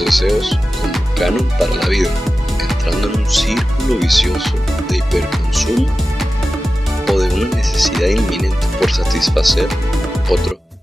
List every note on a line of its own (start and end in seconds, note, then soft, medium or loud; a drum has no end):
0.00 0.48 C#3 medium
0.00 0.48 F#3 medium
0.00 0.48 A3 medium
0.00 5.73 E4 medium
0.00 0.48 F#4 medium
0.07 0.16 F#4 medium
0.07 kick loud
0.07 clap loud
0.07 closed hi-hat medium
0.18 0.27 A4 medium
0.18 0.27 C#5 loud
0.18 0.27 C#5 medium
0.18 closed hi-hat soft
0.29 0.43 F#1 medium
0.29 0.38 F#4 medium
0.29 open hi-hat loud
0.40 0.49 F#4 medium
0.40 closed hi-hat soft
0.51 3.98 B2 medium
0.51 7.48 E3 medium
0.51 3.98 G#3 medium
0.51 3.98 G#4 medium
0.51 0.60 E5 medium
0.51 0.59 G#5 loud
0.51 0.60 G#5 loud
0.51 kick loud
0.51 closed hi-hat medium
0.62 0.69 E1 loud
0.62 0.70 B4 medium
0.62 0.71 B4 medium
0.62 closed hi-hat soft
0.73 0.87 E1 loud
0.73 0.81 B4 medium
0.73 0.82 B4 medium
0.73 open hi-hat loud
0.84 0.92 E5 medium
0.84 0.92 G#5 medium
0.84 closed hi-hat soft
0.84 percussion blips medium
0.95 1.03 B4 medium
0.95 kick loud
0.95 clap loud
0.95 closed hi-hat medium
1.06 1.14 B4 medium
1.06 closed hi-hat soft
1.17 1.31 E1 loud
1.17 1.25 D5 medium
1.17 1.25 F#5 medium
1.17 1.25 F#5 loud
1.17 open hi-hat loud
1.17 percussion blips medium
1.28 1.36 B4 medium
1.28 closed hi-hat soft
1.28 percussion blips medium
1.39 1.47 B4 medium
1.39 kick loud
1.39 closed hi-hat medium
1.50 1.58 D5 medium
1.50 1.58 F#5 medium
1.50 closed hi-hat soft
1.61 1.75 E1 loud
1.61 1.69 B4 medium
1.61 open hi-hat loud
1.72 1.80 D5 medium
1.72 1.80 F#5 medium
1.72 closed hi-hat soft
1.83 1.91 B4 medium
1.83 kick loud
1.83 clap loud
1.83 closed hi-hat medium
1.94 2.02 B4 medium
1.94 closed hi-hat soft
2.05 2.18 E1 medium
2.05 2.13 G#4 medium
2.05 2.13 E5 loud
2.05 open hi-hat loud
2.15 2.24 B4 medium
2.15 open hi-hat medium
2.26 2.35 B4 medium
2.26 kick loud
2.26 closed hi-hat medium
2.37 2.44 E1 loud
2.37 2.46 B4 medium
2.37 closed hi-hat soft
2.48 2.62 E1 loud
2.48 kick medium
2.48 open hi-hat loud
2.59 2.67 B4 medium
2.59 2.68 B4 medium
2.59 closed hi-hat soft
2.70 2.78 B4 medium
2.70 2.78 D5 medium
2.70 kick loud
2.70 clap loud
2.70 closed hi-hat medium
2.81 2.89 B4 medium
2.81 2.90 B4 medium
2.81 closed hi-hat soft
2.92 3.06 E1 loud
2.92 3.00 B4 medium
2.92 3.00 D5 medium
2.92 open hi-hat loud
2.92 percussion blips medium
3.03 3.11 B4 medium
3.03 closed hi-hat soft
3.03 percussion blips medium
3.14 3.22 E4 medium
3.14 3.22 C#5 medium
3.14 kick loud
3.14 closed hi-hat medium
3.25 3.33 B4 medium
3.25 closed hi-hat soft
3.36 3.50 E1 loud
3.36 3.44 E4 medium
3.36 3.44 C#5 loud
3.36 open hi-hat loud
3.47 3.55 B4 medium
3.47 closed hi-hat soft
3.58 3.66 B4 medium
3.58 kick loud
3.58 clap loud
3.58 closed hi-hat medium
3.69 3.77 E4 medium
3.69 3.77 C#5 medium
3.69 closed hi-hat soft
3.80 3.94 E1 medium
3.80 3.88 B4 medium
3.80 open hi-hat loud
3.91 3.99 B4 medium
3.91 closed hi-hat soft
4.02 7.49 D3 medium
4.02 7.49 A3 medium
4.02 9.23 A4 medium
4.02 4.10 D5 medium
4.02 4.10 F#5 loud
4.02 kick loud
4.02 closed hi-hat medium
4.13 4.20 D2 loud
4.13 4.21 A4 medium
4.13 closed hi-hat soft
4.24 4.37 D2 loud
4.24 4.32 A4 medium
4.24 open hi-hat loud
4.35 4.43 D5 medium
4.35 4.43 F#5 medium
4.35 closed hi-hat soft
4.35 percussion blips medium
4.45 4.54 A4 medium
4.45 kick loud
4.45 clap loud
4.45 closed hi-hat medium
4.56 4.65 A4 medium
4.56 closed hi-hat soft
4.67 4.81 D2 loud
4.67 4.76 C#5 medium
4.67 4.76 E5 medium
4.67 4.76 E5 loud
4.67 open hi-hat loud
4.67 percussion blips medium
4.78 4.87 A4 medium
4.78 closed hi-hat soft
4.78 percussion blips medium
4.89 4.97 A4 medium
4.89 kick loud
4.89 closed hi-hat medium
5.00 5.08 C#5 medium
5.00 5.08 E5 medium
5.00 closed hi-hat soft
5.11 5.25 D2 loud
5.11 5.19 A4 medium
5.11 open hi-hat loud
5.22 5.30 C#5 medium
5.22 5.30 E5 medium
5.22 5.30 E5 loud
5.22 closed hi-hat soft
5.33 5.41 A4 medium
5.33 kick loud
5.33 clap loud
5.33 closed hi-hat medium
5.44 5.52 A4 medium
5.44 closed hi-hat soft
5.55 5.69 D2 medium
5.55 5.63 B4 medium
5.55 5.63 D5 medium
5.55 open hi-hat loud
5.66 5.74 A4 medium
5.66 open hi-hat medium
5.77 7.50 D4 medium
5.77 5.85 A4 medium
5.77 kick loud
5.77 closed hi-hat medium
5.88 5.95 D2 loud
5.88 5.96 A4 medium
5.88 closed hi-hat soft
5.99 6.13 D2 loud
5.99 kick medium
5.99 open hi-hat loud
6.10 6.18 A4 medium
6.10 closed hi-hat soft
6.21 6.29 A4 medium
6.21 6.29 C#5 medium
6.21 kick loud
6.21 clap loud
6.21 closed hi-hat medium
6.32 6.40 A4 medium
6.32 closed hi-hat soft
6.42 6.56 D2 loud
6.42 6.51 A4 medium
6.42 6.51 C#5 medium
6.42 open hi-hat loud
6.42 percussion blips medium
6.53 6.62 A4 medium
6.53 closed hi-hat soft
6.53 percussion blips medium
6.65 6.73 A4 medium
6.65 6.73 C#5 medium
6.65 kick loud
6.65 closed hi-hat medium
6.75 6.84 A4 medium
6.75 closed hi-hat soft
6.86 7.00 D2 loud
6.86 6.94 D5 medium
6.86 6.94 F#5 loud
6.86 6.95 F#5 loud
6.86 open hi-hat loud
6.97 7.05 A4 medium
6.97 7.06 A4 medium
6.97 closed hi-hat soft
7.08 7.16 A4 medium
7.08 kick loud
7.08 clap loud
7.08 closed hi-hat medium
7.19 7.27 F#5 medium
7.19 7.27 A5 loud
7.19 7.27 A5 medium
7.19 closed hi-hat soft
7.30 7.44 D2 medium
7.30 7.38 A4 medium
7.30 open hi-hat loud
7.41 7.49 A4 medium
7.41 closed hi-hat soft
7.52 10.51 C#3 medium
7.52 10.51 E3 medium
7.52 10.51 A3 medium
7.52 10.51 E4 medium
7.52 7.60 C#5 medium
7.52 7.60 E5 loud
7.52 kick loud
7.52 closed hi-hat medium
7.63 7.70 A1 loud
7.63 7.71 A4 medium
7.63 closed hi-hat soft
7.74 7.88 A1 loud
7.74 7.82 A4 medium
7.74 open hi-hat loud
7.85 7.93 C#5 medium
7.85 7.93 E5 medium
7.85 closed hi-hat soft
7.85 percussion blips medium
7.96 8.04 A4 medium
7.96 kick loud
7.96 clap loud
7.96 closed hi-hat medium
8.07 8.15 A4 medium
8.07 closed hi-hat soft
8.18 8.32 A1 loud
8.18 8.26 A4 medium
8.18 8.26 C#5 loud
8.18 8.26 C#5 medium
8.18 open hi-hat loud
8.18 percussion blips medium
8.28 8.37 A4 medium
8.28 closed hi-hat soft
8.28 percussion blips medium
8.40 8.48 A4 medium
8.40 kick loud
8.40 closed hi-hat loud
8.51 8.59 B4 medium
8.51 8.59 D5 medium
8.51 closed hi-hat soft
8.61 8.75 A1 loud
8.61 8.70 A4 medium
8.61 open hi-hat loud
8.72 8.81 A4 medium
8.72 8.81 C#5 loud
8.72 8.81 C#5 medium
8.72 closed hi-hat soft
8.83 8.92 A4 medium
8.83 kick loud
8.83 clap loud
8.83 closed hi-hat medium
8.94 9.03 A4 medium
8.94 closed hi-hat soft
9.05 9.19 A1 medium
9.05 9.14 A4 medium
9.05 9.14 C#5 loud
9.05 open hi-hat loud
9.16 9.25 A4 medium
9.16 open hi-hat medium
9.27 9.35 A4 medium
9.27 9.36 A4 medium
9.27 10.51 B4 medium
9.27 kick loud
9.27 closed hi-hat loud
9.38 9.45 A1 loud
9.38 9.46 A4 medium
9.38 9.47 A4 medium
9.38 closed hi-hat soft
9.49 9.63 A1 loud
9.49 kick medium
9.49 open hi-hat loud
9.60 9.68 A4 medium
9.60 closed hi-hat soft
9.60 percussion blips medium
9.71 9.79 G#4 medium
9.71 9.79 B4 medium
9.71 kick loud
9.71 clap loud
9.71 closed hi-hat loud
9.82 9.90 A4 medium
9.82 closed hi-hat soft
9.93 10.07 A1 loud
9.93 10.01 G#4 medium
9.93 10.01 B4 medium
9.93 open hi-hat loud
9.93 percussion blips medium
10.04 10.12 A4 medium
10.04 closed hi-hat soft
10.04 percussion blips medium
10.15 10.23 G#4 medium
10.15 10.23 B4 medium
10.15 kick loud
10.15 closed hi-hat loud
10.26 10.34 A4 medium
10.26 clap soft
10.26 closed hi-hat soft
10.37 10.51 E2 medium
10.37 10.45 C#4 medium
10.37 10.45 A4 medium
10.37 10.45 A4 loud
10.37 open hi-hat loud
10.48 10.51 A4 medium
10.48 closed hi-hat soft